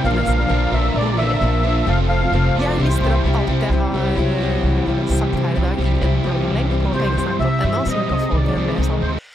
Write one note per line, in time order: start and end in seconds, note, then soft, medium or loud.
0.00 0.47 D3 medium
0.00 2.74 F4 medium
0.00 1.84 D5 medium
0.00 1.83 A#5 medium
0.04 0.24 A#1 loud
0.04 0.15 A#2 medium
0.04 0.16 F3 medium
0.04 0.16 A#3 medium
0.04 0.15 D4 medium
0.04 0.50 F4 medium
0.04 0.13 A#4 medium
0.04 0.74 F5 loud
0.14 0.26 A#3 soft
0.14 0.27 D4 soft
0.14 0.26 A#4 medium
0.26 0.47 A#1 loud
0.26 0.37 F3 medium
0.26 0.38 A#3 medium
0.26 0.38 D4 medium
0.26 0.37 A#4 medium
0.38 0.48 A#3 medium
0.38 0.49 D4 medium
0.38 0.49 A#4 medium
0.48 0.69 A#1 medium
0.48 0.71 A#2 medium
0.48 0.94 D3 medium
0.48 0.71 F3 medium
0.48 0.72 A#3 medium
0.48 0.72 D4 loud
0.48 0.70 F4 medium
0.48 0.73 A#4 loud
0.71 0.91 A#1 medium
0.71 0.84 F3 medium
0.71 0.84 A#3 medium
0.71 0.85 D4 medium
0.71 0.95 F4 medium
0.71 0.96 E5 medium
0.76 0.84 A#4 medium
0.85 1.07 A#3 soft
0.85 1.05 D4 soft
0.85 1.04 A#4 medium
0.94 1.34 A#1 medium
0.94 1.40 A#2 loud
0.94 1.41 D3 loud
0.94 1.18 A#3 loud
0.94 1.17 D4 loud
0.94 1.16 F4 loud
0.94 1.19 D5 loud
1.05 1.18 A#3 soft
1.05 1.18 D4 soft
1.05 1.17 A#4 medium
1.17 1.41 F3 medium
1.17 1.41 A#3 medium
1.17 1.62 F4 medium
1.17 1.89 E5 loud
1.21 1.42 D4 medium
1.21 1.42 A#4 medium
1.41 1.80 A#1 loud
1.41 1.64 A#2 medium
1.41 1.63 F3 medium
1.41 1.63 A#3 medium
1.41 1.64 D4 medium
1.41 1.65 A#4 medium
1.63 1.86 F3 medium
1.63 1.87 A#3 medium
1.63 1.87 D4 medium
1.63 1.85 F4 medium
1.68 1.88 A#4 medium
1.84 2.26 F1 loud
1.84 1.97 F2 medium
1.84 1.98 C3 medium
1.84 1.98 F3 medium
1.84 1.98 A3 medium
1.84 1.98 C4 medium
1.84 3.68 C5 medium
1.84 2.76 A5 medium
1.88 2.32 F4 medium
1.88 1.96 A4 medium
1.88 1.99 F5 medium
1.98 2.07 F3 soft
1.98 2.08 A3 soft
1.98 2.09 C4 soft
1.98 2.09 A4 medium
2.08 2.20 F3 medium
2.08 2.21 A3 medium
2.08 2.21 C4 medium
2.08 2.20 A4 medium
2.08 2.57 F5 loud
2.21 2.32 F3 soft
2.21 2.33 A3 soft
2.21 2.33 C4 medium
2.21 2.32 A4 soft
2.31 2.51 F1 medium
2.31 2.55 F2 medium
2.31 2.56 C3 medium
2.31 2.56 F3 medium
2.31 2.56 A3 medium
2.31 2.56 C4 medium
2.31 2.53 F4 medium
2.31 2.56 A4 medium
2.54 2.75 F1 medium
2.54 2.68 F3 medium
2.54 2.77 C4 medium
2.54 2.76 F4 medium
2.54 2.80 D5 medium
2.58 2.68 A3 medium
2.58 2.67 C4 medium
2.58 2.65 A4 medium
2.66 2.79 F3 soft
2.66 2.79 A3 medium
2.66 2.78 C4 medium
2.66 2.78 A4 medium
2.77 2.98 C2 loud
2.77 2.90 C3 medium
2.77 3.24 E3 medium
2.77 2.90 G3 medium
2.77 2.90 C4 medium
2.77 3.69 E4 medium
2.77 2.90 E4 medium
2.77 2.89 G4 medium
2.77 3.69 G5 medium
2.82 3.23 C5 medium
2.90 3.01 C4 soft
2.90 3.02 E4 soft
2.90 3.01 G4 soft
3.01 3.21 C2 medium
3.01 3.24 G3 medium
3.01 3.25 C4 medium
3.01 3.26 E4 medium
3.05 3.26 G4 medium
3.24 3.44 C2 loud
3.24 3.48 C3 medium
3.24 3.47 G3 medium
3.24 3.48 C4 medium
3.24 3.48 E4 medium
3.24 3.49 G4 medium
3.47 3.67 C2 medium
3.47 3.70 G3 medium
3.47 3.71 C4 medium
3.47 3.72 E4 medium
3.47 3.72 G4 medium
3.69 3.90 C2 medium
3.69 3.94 C3 medium
3.69 3.92 G3 medium
3.69 3.94 C4 medium
3.69 7.36 E4 medium
3.69 3.94 E4 medium
3.69 7.35 C5 medium
3.69 7.35 G5 medium
3.73 3.95 G4 medium
3.92 4.13 C2 medium
3.92 4.16 G3 medium
3.92 4.17 C4 medium
3.92 4.17 E4 medium
3.98 4.18 G4 medium
4.16 4.57 C2 medium
4.16 4.39 C3 medium
4.16 4.39 G3 medium
4.16 4.40 C4 medium
4.16 4.41 E4 loud
4.16 4.41 G4 loud
4.40 4.51 G3 medium
4.40 4.52 C4 medium
4.40 4.53 E4 medium
4.40 4.51 G4 medium
4.52 4.76 C4 medium
4.52 4.75 E4 medium
4.52 4.74 G4 medium
4.63 4.83 C2 medium
4.63 5.31 E3 medium
4.76 4.86 C4 soft
4.76 4.87 E4 soft
4.76 4.86 G4 medium
4.86 5.06 C2 medium
4.86 4.97 G3 medium
4.86 4.98 C4 medium
4.86 4.98 E4 medium
4.86 4.96 G4 medium
4.97 5.10 C4 soft
4.97 5.10 E4 soft
4.97 5.09 G4 medium
5.10 5.29 C2 loud
5.10 5.32 C3 medium
5.10 5.32 G3 medium
5.10 5.33 C4 medium
5.10 5.33 E4 medium
5.10 5.33 G4 medium
5.32 5.53 C3 medium
5.32 6.46 E3 medium
5.32 5.55 G3 medium
5.32 5.55 C4 medium
5.32 5.56 E4 medium
5.37 5.56 G4 medium
5.55 5.76 C2 medium
5.55 5.78 C3 medium
5.55 5.77 G3 medium
5.55 5.78 C4 medium
5.55 5.79 E4 medium
5.55 5.79 G4 medium
5.78 5.99 C2 medium
5.78 6.01 G3 medium
5.78 6.01 C4 medium
5.78 6.02 E4 medium
5.78 6.03 G4 medium
6.01 6.22 C2 medium
6.01 6.24 C3 medium
6.01 6.23 G3 medium
6.01 6.24 C4 medium
6.01 6.24 E4 loud
6.01 6.26 G4 loud
6.24 6.45 C2 medium
6.24 6.35 G3 medium
6.24 6.36 C4 medium
6.24 6.36 E4 medium
6.24 6.35 G4 medium
6.36 6.61 C4 medium
6.36 6.59 E4 medium
6.36 6.57 G4 medium
6.47 6.88 C2 medium
6.47 7.15 E3 medium
6.59 6.70 C4 soft
6.59 6.71 E4 medium
6.59 6.70 G4 medium
6.70 6.81 G3 medium
6.70 6.82 C4 medium
6.70 6.82 E4 medium
6.70 6.81 G4 medium
6.82 6.93 C4 soft
6.82 6.93 E4 soft
6.82 6.93 G4 medium
6.93 7.13 C2 medium
6.93 7.16 C3 medium
6.93 7.14 G3 medium
6.93 7.16 C4 medium
6.93 7.16 E4 medium
6.93 7.17 G4 medium
6.93 7.36 C5 medium
7.16 7.37 G2 medium
7.16 7.39 E3 medium
7.16 7.39 G3 medium
7.16 7.39 C4 medium
7.16 7.40 E4 medium
7.16 7.41 G4 medium
7.39 7.60 C2 medium
7.39 7.63 C3 medium
7.39 7.60 G3 medium
7.39 7.62 C4 medium
7.39 7.63 E4 medium
7.39 7.64 G4 medium
7.39 7.87 E5 loud
7.62 7.84 G2 loud
7.62 8.09 E3 medium
7.62 7.74 G3 medium
7.62 7.74 C4 medium
7.62 7.75 E4 medium
7.62 7.73 G4 medium
7.75 7.86 C4 soft
7.75 7.86 E4 soft
7.75 7.86 G4 soft
7.86 8.07 A#2 medium
7.86 8.09 C3 medium
7.86 8.09 G3 medium
7.86 8.10 C4 medium
7.86 8.10 E4 medium
7.86 8.10 G4 medium
7.90 8.35 D#5 medium
8.08 8.30 C2 medium
8.08 9.19 C3 medium
8.08 8.20 D#3 medium
8.08 8.21 G#3 medium
8.08 8.21 C4 medium
8.08 8.20 G#4 medium
8.21 8.45 G#3 soft
8.21 8.44 C4 soft
8.21 8.42 G#4 medium
8.31 8.53 C2 medium
8.31 8.77 D#3 medium
8.35 8.77 D5 medium
8.44 8.55 G#3 soft
8.44 8.56 C4 soft
8.44 8.55 G#4 soft
8.55 8.76 C2 medium
8.55 8.67 D#3 medium
8.55 8.67 G#3 medium
8.55 8.66 C4 medium
8.55 8.64 G#4 medium
8.66 8.77 G#3 soft
8.66 8.78 C4 soft
8.66 8.78 G#4 soft
8.77 8.99 C2 medium
8.77 8.89 C3 medium
8.77 8.89 D#3 medium
8.77 8.90 G#3 medium
8.77 8.89 C4 medium
8.77 8.88 G#4 medium
8.89 9.14 G#3 soft
8.89 9.12 C4 soft
8.89 9.11 G#4 medium
9.01 9.19 D2 medium
9.01 9.19 C4 medium
9.01 9.11 C5 medium
9.12 9.19 G#3 soft
9.12 9.19 C4 soft
9.12 9.19 G#4 soft